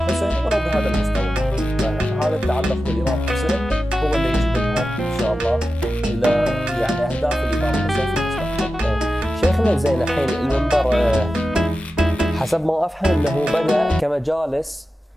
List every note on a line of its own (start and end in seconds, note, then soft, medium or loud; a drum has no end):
0.00 0.26 E2 medium
0.00 0.48 E4 medium
0.09 0.26 B3 medium
0.09 0.26 B4 soft
0.09 high bongo soft
0.09 high conga medium
0.09 high timbale medium
0.09 low timbale soft
0.09 short guiro medium
0.09 maracas medium
0.30 0.90 B1 medium
0.30 0.65 E4 medium
0.30 0.65 E5 medium
0.30 high bongo soft
0.30 high conga soft
0.30 short guiro medium
0.30 maracas soft
0.51 1.18 D#4 medium
0.51 high bongo medium
0.51 high conga soft
0.51 high timbale medium
0.51 long guiro medium
0.51 claves medium
0.51 maracas medium
0.73 1.08 G#3 medium
0.73 1.08 G#4 medium
0.73 high conga soft
0.73 high timbale medium
0.94 1.94 G#1 medium
0.94 high bongo soft
0.94 low bongo medium
0.94 high conga medium
0.94 low timbale medium
0.94 short guiro medium
0.94 maracas medium
1.15 1.33 F#3 medium
1.15 1.38 C#4 medium
1.15 1.33 F#4 medium
1.15 high bongo soft
1.15 high timbale medium
1.15 short guiro medium
1.15 maracas soft
1.36 1.54 C3 medium
1.36 1.54 C4 medium
1.36 1.51 C4 medium
1.36 high bongo medium
1.36 high conga soft
1.36 high timbale medium
1.36 long guiro medium
1.36 claves medium
1.36 maracas medium
1.51 1.60 G3 medium
1.57 1.93 D#3 medium
1.57 2.43 G#3 medium
1.57 1.93 D#4 medium
1.57 high bongo soft
1.57 high conga soft
1.57 maracas medium
1.79 high bongo medium
1.79 high conga medium
1.79 high timbale medium
1.79 low timbale medium
1.79 short guiro medium
1.79 maracas medium
2.00 2.40 G#2 medium
2.00 2.17 F#3 medium
2.00 2.18 F#4 medium
2.00 high bongo soft
2.00 high conga soft
2.00 high timbale medium
2.00 short guiro medium
2.00 claves medium
2.00 maracas soft
2.21 2.39 C4 medium
2.21 2.39 C5 medium
2.21 high bongo medium
2.21 high conga soft
2.21 long guiro medium
2.21 maracas medium
2.43 2.63 D#2 medium
2.43 2.78 F#3 medium
2.43 2.78 F#4 medium
2.43 high conga soft
2.43 high timbale medium
2.64 3.64 C#2 medium
2.64 high bongo soft
2.64 low bongo medium
2.64 high conga medium
2.64 high timbale medium
2.64 low timbale medium
2.64 short guiro medium
2.64 claves soft
2.64 maracas medium
2.85 3.02 E3 medium
2.85 3.03 E4 medium
2.85 high bongo soft
2.85 high conga medium
2.85 short guiro medium
2.85 maracas soft
3.06 3.41 C#3 medium
3.06 3.41 C#4 medium
3.06 high bongo medium
3.06 long guiro medium
3.06 maracas medium
3.28 3.68 B3 medium
3.28 high bongo soft
3.28 high conga soft
3.28 high timbale medium
3.28 claves medium
3.28 maracas medium
3.49 3.66 G#3 medium
3.49 3.66 G#4 medium
3.49 high bongo soft
3.49 high conga medium
3.49 high timbale medium
3.49 low timbale medium
3.49 short guiro medium
3.49 maracas medium
3.70 4.30 G#1 medium
3.70 4.05 C#4 medium
3.70 3.81 D#4 medium
3.70 4.05 C#5 medium
3.70 high bongo soft
3.70 high conga soft
3.70 short guiro medium
3.70 maracas soft
3.91 4.12 F#4 medium
3.91 high bongo medium
3.91 high conga soft
3.91 high timbale medium
3.91 long guiro medium
3.91 claves medium
3.91 maracas medium
4.12 4.48 E3 medium
4.12 4.48 E4 medium
4.12 4.57 E4 medium
4.12 high conga soft
4.12 high timbale medium
4.12 maracas medium
4.34 5.34 A#1 medium
4.34 high bongo soft
4.34 low bongo medium
4.34 high conga medium
4.34 low timbale medium
4.34 short guiro medium
4.34 maracas medium
4.55 4.73 G#3 medium
4.55 4.79 D#4 medium
4.55 4.73 G#4 medium
4.55 high bongo soft
4.55 high timbale medium
4.55 short guiro medium
4.55 maracas soft
4.76 4.94 C#3 medium
4.76 4.94 C#4 medium
4.76 4.98 C#4 medium
4.76 high bongo medium
4.76 high conga soft
4.76 high timbale medium
4.76 long guiro medium
4.76 claves medium
4.76 maracas medium
4.98 5.33 F3 medium
4.98 5.21 C4 medium
4.98 5.33 F4 medium
4.98 high bongo soft
4.98 high conga soft
5.19 5.62 A#3 medium
5.19 high bongo soft
5.19 high conga medium
5.19 high timbale medium
5.19 low timbale medium
5.19 short guiro medium
5.19 maracas medium
5.40 5.79 D#2 medium
5.40 5.58 A#3 medium
5.40 5.58 A#4 medium
5.40 high bongo soft
5.40 high conga soft
5.40 high timbale medium
5.40 short guiro medium
5.40 claves medium
5.40 maracas soft
5.61 5.79 C#4 medium
5.61 5.79 C#5 medium
5.61 high bongo medium
5.61 high conga soft
5.61 long guiro medium
5.61 maracas medium
5.82 6.02 A#1 medium
5.82 6.17 A#3 medium
5.82 6.17 A#4 medium
5.82 high bongo medium
5.82 high conga soft
5.82 high timbale medium
6.03 7.04 G#1 medium
6.03 high conga medium
6.03 low timbale medium
6.03 short guiro medium
6.03 claves medium
6.03 maracas medium
6.24 6.42 D#3 medium
6.24 6.43 D#4 medium
6.24 6.65 D#4 medium
6.24 low bongo medium
6.24 high conga medium
6.24 low timbale medium
6.24 short guiro medium
6.24 maracas soft
6.46 6.81 C3 medium
6.46 6.81 C4 medium
6.46 high bongo medium
6.46 high conga soft
6.46 long guiro medium
6.46 maracas medium
6.67 7.08 F4 medium
6.67 high bongo soft
6.67 high conga soft
6.67 high timbale medium
6.67 claves medium
6.67 maracas medium
6.89 7.06 F3 medium
6.89 7.07 F4 medium
6.89 high bongo medium
6.89 high conga medium
6.89 high timbale medium
6.89 low timbale soft
6.89 short guiro medium
6.89 maracas medium
7.10 7.70 C2 medium
7.10 7.45 C4 medium
7.10 7.45 C5 medium
7.10 high bongo soft
7.10 high conga soft
7.10 short guiro medium
7.10 maracas soft
7.31 7.62 D#4 medium
7.31 high bongo medium
7.31 high conga soft
7.31 high timbale medium
7.31 long guiro medium
7.31 claves medium
7.31 maracas medium
7.52 7.87 D#3 medium
7.52 7.87 D#4 medium
7.52 high conga soft
7.52 high timbale medium
7.52 maracas medium
7.61 7.88 F4 medium
7.74 8.74 F#1 medium
7.74 high bongo soft
7.74 low bongo medium
7.74 high conga medium
7.74 low timbale medium
7.74 short guiro medium
7.74 maracas medium
7.89 8.15 G4 medium
7.95 8.13 F#3 medium
7.95 8.13 F#4 medium
7.95 high bongo soft
7.95 high timbale medium
7.95 short guiro medium
7.95 maracas soft
8.16 8.34 C#3 medium
8.16 8.34 C#4 medium
8.16 8.40 G#4 medium
8.16 high bongo medium
8.16 high conga soft
8.16 high timbale medium
8.16 long guiro medium
8.16 claves medium
8.16 maracas medium
8.37 8.72 E3 medium
8.37 8.73 E4 medium
8.37 8.59 E4 medium
8.37 high bongo soft
8.37 high conga soft
8.59 8.66 F#4 medium
8.59 high bongo medium
8.59 high conga medium
8.59 high timbale medium
8.59 low timbale medium
8.59 short guiro medium
8.59 maracas medium
8.74 8.83 F#4 medium
8.79 9.19 B1 medium
8.79 8.97 A3 medium
8.79 9.23 G#4 medium
8.79 8.97 A4 medium
8.79 high bongo soft
8.79 high conga soft
8.79 high timbale medium
8.79 short guiro medium
8.79 claves medium
8.79 maracas soft
9.01 9.18 D#4 medium
9.01 9.18 D#5 medium
9.01 high bongo medium
9.01 high conga soft
9.01 long guiro medium
9.01 maracas medium
9.21 9.42 D#2 medium
9.21 9.57 A3 medium
9.21 9.45 E4 medium
9.21 9.57 A4 medium
9.21 high conga soft
9.21 high timbale medium
9.43 10.44 E2 medium
9.43 9.76 F#4 medium
9.43 high bongo soft
9.43 low bongo medium
9.43 high conga medium
9.43 high timbale medium
9.43 low timbale medium
9.43 short guiro medium
9.43 claves medium
9.43 maracas medium
9.64 9.82 G#3 medium
9.64 9.82 G#4 medium
9.64 high bongo soft
9.64 high conga medium
9.64 short guiro medium
9.64 maracas soft
9.86 10.21 E3 medium
9.86 10.21 E4 medium
9.86 high bongo medium
9.86 long guiro medium
9.86 maracas medium
10.07 10.53 B3 medium
10.07 high bongo soft
10.07 high conga soft
10.07 high timbale medium
10.07 claves medium
10.07 maracas soft
10.28 10.46 B3 medium
10.28 10.46 B4 medium
10.28 high bongo soft
10.28 high conga medium
10.28 high timbale medium
10.28 low timbale medium
10.28 short guiro medium
10.28 maracas medium
10.49 11.10 B1 medium
10.49 10.72 D#4 medium
10.49 10.84 E4 medium
10.49 10.84 E5 medium
10.49 high bongo soft
10.49 high conga soft
10.49 short guiro medium
10.49 maracas soft
10.70 10.82 F#4 medium
10.70 high bongo medium
10.70 high conga soft
10.70 high timbale medium
10.70 long guiro medium
10.70 claves medium
10.70 maracas medium
10.91 11.27 G#3 medium
10.91 11.37 E4 medium
10.91 11.27 G#4 medium
10.91 high conga soft
10.91 high timbale medium
11.13 11.53 E2 medium
11.13 high bongo soft
11.13 low bongo medium
11.13 high conga medium
11.13 low timbale medium
11.13 short guiro medium
11.13 maracas medium
11.34 11.52 B3 medium
11.34 11.55 D#4 medium
11.34 11.52 B4 medium
11.34 high bongo soft
11.34 high conga medium
11.34 high timbale medium
11.34 short guiro medium
11.34 maracas soft
11.55 11.72 E2 medium
11.55 11.69 D#4 medium
11.55 11.69 E4 medium
11.55 11.66 E4 medium
11.55 11.69 G#4 medium
11.55 low bongo medium
11.55 high conga medium
11.55 high timbale medium
11.55 long guiro medium
11.55 claves medium
11.55 maracas medium
11.97 12.14 E2 medium
11.97 12.12 D#4 medium
11.97 12.12 E4 medium
11.97 12.09 E4 medium
11.97 12.11 G#4 medium
11.97 low bongo medium
11.97 high conga medium
11.97 high timbale medium
11.97 long guiro medium
11.97 claves medium
11.97 maracas medium
12.19 12.36 E2 medium
12.19 12.33 D#4 medium
12.19 12.33 E4 medium
12.19 12.30 E4 medium
12.19 12.33 G#4 medium
12.19 low bongo medium
12.19 high conga medium
12.19 high timbale medium
12.19 long guiro medium
12.19 claves medium
12.19 maracas medium
13.04 13.21 E2 medium
13.04 13.19 D4 medium
13.04 13.15 E4 medium
13.04 13.19 E4 medium
13.04 13.19 G#4 medium
13.04 low bongo medium
13.04 high conga medium
13.04 high timbale medium
13.04 long guiro medium
13.04 claves medium
13.04 maracas medium
13.26 13.43 E3 medium
13.26 13.44 E4 medium
13.26 13.44 E5 medium
13.26 high bongo medium
13.26 high conga soft
13.26 long guiro medium
13.26 maracas medium
13.47 13.67 E3 medium
13.47 13.82 A3 medium
13.47 13.67 E4 medium
13.47 13.82 A4 medium
13.47 13.82 C#5 medium
13.47 high bongo soft
13.47 high conga soft
13.47 high timbale medium
13.47 claves medium
13.47 maracas medium
13.68 14.00 F#3 medium
13.68 14.00 F#4 loud
13.68 high bongo medium
13.68 high conga medium
13.68 high timbale medium
13.68 low timbale medium
13.68 short guiro medium
13.68 maracas medium
13.90 14.00 E2 medium
13.90 14.00 E3 medium
13.90 14.00 E4 medium
13.90 14.00 E5 medium
13.90 high bongo soft
13.90 high conga soft
13.90 short guiro medium
13.90 maracas soft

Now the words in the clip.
حسين ولو بهذا المستوى. بلى. فهذا التعلق بالإمام حسين هو اللي يجذبهم إن شاء الله إلى يعني أهداف الإمام حسين في المستقبل. إيه. شيخنا زين الحين المنبر آه، حسب ما أفهم إنه بدأ كمجالس